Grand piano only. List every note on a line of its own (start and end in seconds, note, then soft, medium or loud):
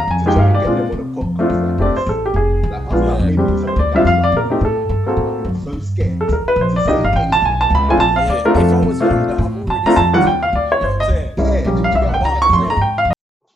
0.11 0.27 G#5 medium
0.26 0.63 G#3 medium
0.26 0.64 A#3 medium
0.26 0.64 D#4 medium
0.26 0.64 G4 medium
0.26 0.38 G5 medium
0.39 0.55 F5 medium
0.54 0.91 D5 medium
0.66 0.81 G#3 medium
0.66 0.81 C4 medium
0.66 0.81 D4 medium
0.66 0.82 F4 medium
1.39 1.76 A3 medium
1.39 1.77 C4 medium
1.39 1.77 D4 medium
1.39 1.77 F4 medium
1.79 1.94 A3 medium
1.79 1.95 C4 medium
1.79 1.95 D4 medium
1.79 1.95 G4 medium
1.79 1.97 D5 medium
1.97 2.07 C5 medium
2.09 2.25 A4 medium
2.26 2.36 G4 medium
2.36 3.17 G#4 medium
2.92 3.07 G#3 medium
2.92 3.07 B3 medium
2.92 3.08 D4 medium
2.92 3.08 F4 medium
3.37 3.74 G3 medium
3.37 3.75 C4 medium
3.37 3.75 D4 medium
3.37 3.75 G4 medium
3.67 3.77 C5 medium
3.79 3.94 D5 medium
3.95 4.04 G3 medium
3.95 4.05 C4 medium
3.95 4.05 D4 medium
3.95 4.05 F4 medium
3.95 4.06 E5 medium
4.07 4.22 F5 loud
4.24 4.34 D5 medium
4.37 4.51 A#4 medium
4.50 4.60 A3 medium
4.50 4.60 C4 medium
4.50 4.61 D#4 medium
4.50 4.61 G4 medium
4.65 5.06 A4 medium
5.06 5.44 A#3 medium
5.06 5.44 C4 medium
5.06 5.44 F#4 medium
5.06 5.44 A4 medium
6.21 6.27 A4 medium
6.28 6.30 A4 medium
6.33 6.48 A#4 medium
6.48 6.59 B4 medium
6.61 6.76 C5 medium
6.76 6.87 D5 medium
6.87 7.02 A#3 medium
6.87 7.03 D4 medium
6.87 7.03 D#4 medium
6.87 7.03 G4 medium
6.87 7.04 D#5 medium
7.05 7.15 F5 medium
7.16 7.32 G5 medium
7.32 7.43 A5 loud
7.45 7.61 G#5 medium
7.61 7.71 A5 loud
7.75 7.90 B5 loud
7.89 7.99 A3 medium
7.89 7.99 C4 medium
7.89 7.99 D4 medium
7.89 7.99 F4 medium
7.89 8.00 G#5 loud
8.00 8.16 A5 loud
8.16 8.27 F5 medium
8.30 8.45 D5 medium
8.45 8.82 A3 medium
8.45 8.82 C4 medium
8.45 8.82 D4 medium
8.45 8.82 F4 medium
8.45 8.56 A#4 medium
8.57 9.09 A4 medium
9.00 9.38 A3 medium
9.00 9.38 C4 medium
9.00 9.38 D4 medium
9.00 9.38 F4 medium
9.70 9.86 A5 medium
9.86 9.96 A3 medium
9.86 9.96 C4 medium
9.86 9.96 D4 medium
9.86 9.96 F4 medium
9.86 9.97 A#5 loud
9.96 10.13 A5 loud
10.14 10.24 D#2 medium
10.14 10.24 G3 medium
10.14 10.24 A#3 medium
10.14 10.24 D4 medium
10.14 10.24 F4 medium
10.14 10.25 F#5 loud
10.27 10.42 G5 medium
10.43 10.53 F5 medium
10.55 10.71 D5 medium
10.72 10.82 C#5 medium
10.84 10.99 C5 medium
11.00 11.06 D#5 loud
11.38 11.53 G3 medium
11.38 11.53 A#3 medium
11.38 11.54 C#4 medium
11.38 11.54 E4 medium
11.66 12.07 G3 medium
11.66 12.08 A#3 medium
11.66 12.08 C#4 medium
11.66 12.08 G4 medium
11.84 11.94 F5 loud
11.95 12.11 E5 medium
12.14 12.23 G5 medium
12.25 12.40 A#5 loud
12.42 12.51 C#6 loud
12.53 12.68 C6 loud
12.70 12.80 A#5 loud
12.81 12.96 G5 medium
12.98 13.08 F5 loud